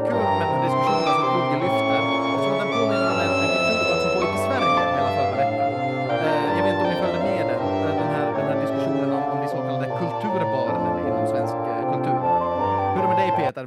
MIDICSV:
0, 0, Header, 1, 5, 480
1, 0, Start_track
1, 0, Key_signature, -1, "minor"
1, 0, Tempo, 747198
1, 72, Time_signature, 4, 2, 24, 8
1, 4393, Tempo, 764331
1, 8571, End_track
2, 0, Start_track
2, 0, Title_t, "Violin"
2, 0, Program_c, 0, 40
2, 77, Note_on_c, 0, 82, 95
2, 406, Note_off_c, 0, 82, 0
2, 445, Note_on_c, 0, 84, 89
2, 557, Note_on_c, 0, 88, 105
2, 566, Note_off_c, 0, 84, 0
2, 684, Note_on_c, 0, 86, 91
2, 694, Note_off_c, 0, 88, 0
2, 794, Note_off_c, 0, 86, 0
2, 799, Note_on_c, 0, 84, 89
2, 1026, Note_off_c, 0, 84, 0
2, 1038, Note_on_c, 0, 85, 100
2, 1746, Note_on_c, 0, 86, 88
2, 1756, Note_off_c, 0, 85, 0
2, 1864, Note_off_c, 0, 86, 0
2, 1870, Note_on_c, 0, 89, 90
2, 1980, Note_on_c, 0, 88, 111
2, 1990, Note_off_c, 0, 89, 0
2, 2705, Note_on_c, 0, 85, 86
2, 2714, Note_off_c, 0, 88, 0
2, 2935, Note_off_c, 0, 85, 0
2, 2939, Note_on_c, 0, 86, 98
2, 3064, Note_on_c, 0, 81, 81
2, 3073, Note_off_c, 0, 86, 0
2, 3178, Note_off_c, 0, 81, 0
2, 3182, Note_on_c, 0, 76, 88
2, 3427, Note_on_c, 0, 77, 74
2, 3437, Note_off_c, 0, 76, 0
2, 3913, Note_on_c, 0, 79, 91
2, 3922, Note_off_c, 0, 77, 0
2, 4031, Note_off_c, 0, 79, 0
2, 4041, Note_on_c, 0, 82, 72
2, 4154, Note_on_c, 0, 81, 80
2, 4163, Note_off_c, 0, 82, 0
2, 4395, Note_on_c, 0, 79, 85
2, 4404, Note_off_c, 0, 81, 0
2, 4511, Note_off_c, 0, 79, 0
2, 4522, Note_on_c, 0, 76, 68
2, 4622, Note_on_c, 0, 77, 71
2, 4632, Note_off_c, 0, 76, 0
2, 4863, Note_off_c, 0, 77, 0
2, 4867, Note_on_c, 0, 76, 75
2, 5106, Note_on_c, 0, 74, 72
2, 5115, Note_off_c, 0, 76, 0
2, 5336, Note_off_c, 0, 74, 0
2, 5340, Note_on_c, 0, 73, 65
2, 5459, Note_off_c, 0, 73, 0
2, 5463, Note_on_c, 0, 74, 66
2, 5566, Note_off_c, 0, 74, 0
2, 5570, Note_on_c, 0, 76, 64
2, 5812, Note_off_c, 0, 76, 0
2, 5815, Note_on_c, 0, 74, 76
2, 7489, Note_off_c, 0, 74, 0
2, 7752, Note_on_c, 0, 74, 84
2, 8238, Note_on_c, 0, 72, 68
2, 8248, Note_off_c, 0, 74, 0
2, 8571, Note_off_c, 0, 72, 0
2, 8571, End_track
3, 0, Start_track
3, 0, Title_t, "Flute"
3, 0, Program_c, 1, 73
3, 0, Note_on_c, 1, 74, 74
3, 73, Note_off_c, 1, 74, 0
3, 78, Note_on_c, 1, 79, 83
3, 1302, Note_off_c, 1, 79, 0
3, 1509, Note_on_c, 1, 76, 69
3, 1989, Note_on_c, 1, 73, 66
3, 1999, Note_off_c, 1, 76, 0
3, 2228, Note_on_c, 1, 76, 74
3, 2238, Note_off_c, 1, 73, 0
3, 2459, Note_off_c, 1, 76, 0
3, 2463, Note_on_c, 1, 73, 69
3, 2705, Note_on_c, 1, 76, 70
3, 2715, Note_off_c, 1, 73, 0
3, 2944, Note_on_c, 1, 77, 80
3, 2953, Note_off_c, 1, 76, 0
3, 3908, Note_off_c, 1, 77, 0
3, 3912, Note_on_c, 1, 74, 73
3, 4849, Note_off_c, 1, 74, 0
3, 4871, Note_on_c, 1, 79, 69
3, 5336, Note_off_c, 1, 79, 0
3, 5343, Note_on_c, 1, 76, 57
3, 5650, Note_off_c, 1, 76, 0
3, 5816, Note_on_c, 1, 77, 59
3, 6234, Note_off_c, 1, 77, 0
3, 6314, Note_on_c, 1, 81, 66
3, 6538, Note_off_c, 1, 81, 0
3, 6549, Note_on_c, 1, 82, 66
3, 6787, Note_off_c, 1, 82, 0
3, 6798, Note_on_c, 1, 81, 66
3, 7026, Note_off_c, 1, 81, 0
3, 7030, Note_on_c, 1, 77, 70
3, 7281, Note_on_c, 1, 79, 73
3, 7290, Note_off_c, 1, 77, 0
3, 7760, Note_off_c, 1, 79, 0
3, 7764, Note_on_c, 1, 81, 95
3, 7879, Note_off_c, 1, 81, 0
3, 7890, Note_on_c, 1, 84, 80
3, 7928, Note_off_c, 1, 84, 0
3, 8003, Note_on_c, 1, 82, 87
3, 8129, Note_on_c, 1, 79, 88
3, 8138, Note_off_c, 1, 82, 0
3, 8238, Note_off_c, 1, 79, 0
3, 8242, Note_on_c, 1, 81, 88
3, 8482, Note_on_c, 1, 79, 84
3, 8492, Note_off_c, 1, 81, 0
3, 8571, Note_off_c, 1, 79, 0
3, 8571, End_track
4, 0, Start_track
4, 0, Title_t, "Pipe organ"
4, 0, Program_c, 2, 19
4, 79, Note_on_c, 2, 43, 56
4, 79, Note_on_c, 2, 62, 45
4, 86, Note_on_c, 2, 64, 48
4, 87, Note_on_c, 2, 70, 44
4, 289, Note_off_c, 2, 43, 0
4, 317, Note_on_c, 2, 48, 55
4, 527, Note_off_c, 2, 48, 0
4, 557, Note_on_c, 2, 52, 60
4, 766, Note_off_c, 2, 52, 0
4, 793, Note_on_c, 2, 48, 56
4, 1002, Note_off_c, 2, 62, 0
4, 1004, Note_off_c, 2, 48, 0
4, 1005, Note_off_c, 2, 64, 0
4, 1006, Note_off_c, 2, 70, 0
4, 1034, Note_on_c, 2, 61, 40
4, 1037, Note_on_c, 2, 45, 52
4, 1039, Note_on_c, 2, 64, 41
4, 1042, Note_on_c, 2, 69, 40
4, 1246, Note_off_c, 2, 45, 0
4, 1273, Note_on_c, 2, 46, 56
4, 1484, Note_off_c, 2, 46, 0
4, 1513, Note_on_c, 2, 49, 55
4, 1724, Note_off_c, 2, 49, 0
4, 1750, Note_on_c, 2, 45, 52
4, 1961, Note_off_c, 2, 61, 0
4, 1962, Note_off_c, 2, 45, 0
4, 1964, Note_off_c, 2, 64, 0
4, 1965, Note_off_c, 2, 69, 0
4, 1989, Note_on_c, 2, 61, 42
4, 1993, Note_on_c, 2, 43, 51
4, 1993, Note_on_c, 2, 64, 44
4, 1999, Note_on_c, 2, 69, 43
4, 2201, Note_off_c, 2, 61, 0
4, 2203, Note_off_c, 2, 43, 0
4, 2234, Note_on_c, 2, 41, 58
4, 2444, Note_off_c, 2, 41, 0
4, 2468, Note_on_c, 2, 40, 58
4, 2682, Note_off_c, 2, 40, 0
4, 2709, Note_on_c, 2, 43, 51
4, 2922, Note_off_c, 2, 43, 0
4, 2923, Note_off_c, 2, 64, 0
4, 2926, Note_off_c, 2, 69, 0
4, 2949, Note_on_c, 2, 41, 50
4, 2950, Note_on_c, 2, 62, 38
4, 2956, Note_on_c, 2, 69, 37
4, 3163, Note_off_c, 2, 41, 0
4, 3185, Note_on_c, 2, 43, 51
4, 3401, Note_off_c, 2, 43, 0
4, 3429, Note_on_c, 2, 45, 53
4, 3644, Note_off_c, 2, 45, 0
4, 3670, Note_on_c, 2, 48, 49
4, 3885, Note_off_c, 2, 48, 0
4, 3885, Note_off_c, 2, 62, 0
4, 3888, Note_off_c, 2, 69, 0
4, 3909, Note_on_c, 2, 62, 39
4, 3910, Note_on_c, 2, 46, 53
4, 3913, Note_on_c, 2, 65, 41
4, 3919, Note_on_c, 2, 70, 41
4, 4126, Note_off_c, 2, 46, 0
4, 4150, Note_on_c, 2, 43, 52
4, 4367, Note_off_c, 2, 43, 0
4, 4397, Note_on_c, 2, 41, 52
4, 4608, Note_off_c, 2, 41, 0
4, 4633, Note_on_c, 2, 45, 44
4, 4841, Note_off_c, 2, 62, 0
4, 4843, Note_off_c, 2, 65, 0
4, 4844, Note_off_c, 2, 45, 0
4, 4846, Note_off_c, 2, 70, 0
4, 4867, Note_on_c, 2, 62, 34
4, 4869, Note_on_c, 2, 43, 43
4, 4871, Note_on_c, 2, 67, 34
4, 4873, Note_on_c, 2, 70, 35
4, 5082, Note_off_c, 2, 43, 0
4, 5101, Note_on_c, 2, 46, 44
4, 5317, Note_off_c, 2, 46, 0
4, 5318, Note_off_c, 2, 62, 0
4, 5320, Note_off_c, 2, 67, 0
4, 5321, Note_off_c, 2, 70, 0
4, 5341, Note_on_c, 2, 45, 43
4, 5342, Note_on_c, 2, 61, 36
4, 5345, Note_on_c, 2, 67, 35
4, 5348, Note_on_c, 2, 69, 35
4, 5558, Note_off_c, 2, 45, 0
4, 5582, Note_on_c, 2, 49, 42
4, 5800, Note_off_c, 2, 61, 0
4, 5801, Note_off_c, 2, 49, 0
4, 5802, Note_off_c, 2, 67, 0
4, 5803, Note_off_c, 2, 69, 0
4, 5824, Note_on_c, 2, 50, 45
4, 6044, Note_off_c, 2, 50, 0
4, 6072, Note_on_c, 2, 48, 45
4, 6289, Note_off_c, 2, 48, 0
4, 6317, Note_on_c, 2, 46, 43
4, 6532, Note_off_c, 2, 46, 0
4, 6556, Note_on_c, 2, 45, 45
4, 6772, Note_off_c, 2, 45, 0
4, 6795, Note_on_c, 2, 41, 41
4, 6795, Note_on_c, 2, 62, 34
4, 6795, Note_on_c, 2, 65, 33
4, 6800, Note_on_c, 2, 69, 36
4, 7011, Note_off_c, 2, 41, 0
4, 7031, Note_on_c, 2, 45, 42
4, 7250, Note_off_c, 2, 45, 0
4, 7269, Note_on_c, 2, 46, 44
4, 7491, Note_off_c, 2, 46, 0
4, 7517, Note_on_c, 2, 48, 41
4, 7735, Note_off_c, 2, 48, 0
4, 7735, Note_off_c, 2, 65, 0
4, 7736, Note_off_c, 2, 62, 0
4, 7738, Note_off_c, 2, 69, 0
4, 7762, Note_on_c, 2, 41, 54
4, 7976, Note_off_c, 2, 41, 0
4, 7994, Note_on_c, 2, 43, 58
4, 8210, Note_off_c, 2, 43, 0
4, 8238, Note_on_c, 2, 45, 56
4, 8451, Note_off_c, 2, 45, 0
4, 8466, Note_on_c, 2, 46, 52
4, 8571, Note_off_c, 2, 46, 0
4, 8571, End_track
5, 0, Start_track
5, 0, Title_t, "Bassoon"
5, 0, Program_c, 3, 70
5, 0, Note_on_c, 3, 45, 62
5, 66, Note_off_c, 3, 45, 0
5, 69, Note_on_c, 3, 43, 69
5, 311, Note_on_c, 3, 48, 64
5, 321, Note_off_c, 3, 43, 0
5, 546, Note_off_c, 3, 48, 0
5, 550, Note_on_c, 3, 52, 65
5, 781, Note_off_c, 3, 52, 0
5, 789, Note_on_c, 3, 48, 69
5, 1021, Note_off_c, 3, 48, 0
5, 1027, Note_on_c, 3, 45, 70
5, 1268, Note_on_c, 3, 46, 66
5, 1277, Note_off_c, 3, 45, 0
5, 1511, Note_on_c, 3, 49, 69
5, 1520, Note_off_c, 3, 46, 0
5, 1743, Note_on_c, 3, 45, 66
5, 1753, Note_off_c, 3, 49, 0
5, 1979, Note_off_c, 3, 45, 0
5, 1983, Note_on_c, 3, 43, 72
5, 2217, Note_off_c, 3, 43, 0
5, 2230, Note_on_c, 3, 41, 65
5, 2461, Note_off_c, 3, 41, 0
5, 2466, Note_on_c, 3, 40, 65
5, 2700, Note_off_c, 3, 40, 0
5, 2711, Note_on_c, 3, 43, 66
5, 2950, Note_on_c, 3, 41, 68
5, 2959, Note_off_c, 3, 43, 0
5, 3183, Note_off_c, 3, 41, 0
5, 3187, Note_on_c, 3, 43, 66
5, 3425, Note_on_c, 3, 45, 62
5, 3434, Note_off_c, 3, 43, 0
5, 3670, Note_on_c, 3, 48, 61
5, 3680, Note_off_c, 3, 45, 0
5, 3910, Note_on_c, 3, 46, 70
5, 3920, Note_off_c, 3, 48, 0
5, 4149, Note_on_c, 3, 43, 63
5, 4158, Note_off_c, 3, 46, 0
5, 4383, Note_off_c, 3, 43, 0
5, 4387, Note_on_c, 3, 41, 59
5, 4621, Note_off_c, 3, 41, 0
5, 4627, Note_on_c, 3, 45, 61
5, 4860, Note_on_c, 3, 43, 63
5, 4869, Note_off_c, 3, 45, 0
5, 5104, Note_on_c, 3, 46, 59
5, 5113, Note_off_c, 3, 43, 0
5, 5335, Note_on_c, 3, 45, 56
5, 5344, Note_off_c, 3, 46, 0
5, 5575, Note_off_c, 3, 45, 0
5, 5579, Note_on_c, 3, 49, 53
5, 5819, Note_off_c, 3, 49, 0
5, 5823, Note_on_c, 3, 50, 59
5, 6064, Note_off_c, 3, 50, 0
5, 6066, Note_on_c, 3, 48, 50
5, 6306, Note_off_c, 3, 48, 0
5, 6310, Note_on_c, 3, 46, 48
5, 6548, Note_off_c, 3, 46, 0
5, 6555, Note_on_c, 3, 45, 54
5, 6790, Note_off_c, 3, 45, 0
5, 6799, Note_on_c, 3, 41, 54
5, 7033, Note_off_c, 3, 41, 0
5, 7036, Note_on_c, 3, 45, 54
5, 7276, Note_on_c, 3, 46, 54
5, 7285, Note_off_c, 3, 45, 0
5, 7519, Note_off_c, 3, 46, 0
5, 7522, Note_on_c, 3, 48, 52
5, 7757, Note_off_c, 3, 48, 0
5, 7761, Note_on_c, 3, 41, 71
5, 8003, Note_on_c, 3, 43, 65
5, 8012, Note_off_c, 3, 41, 0
5, 8239, Note_off_c, 3, 43, 0
5, 8242, Note_on_c, 3, 45, 60
5, 8476, Note_on_c, 3, 46, 67
5, 8485, Note_off_c, 3, 45, 0
5, 8571, Note_off_c, 3, 46, 0
5, 8571, End_track
0, 0, End_of_file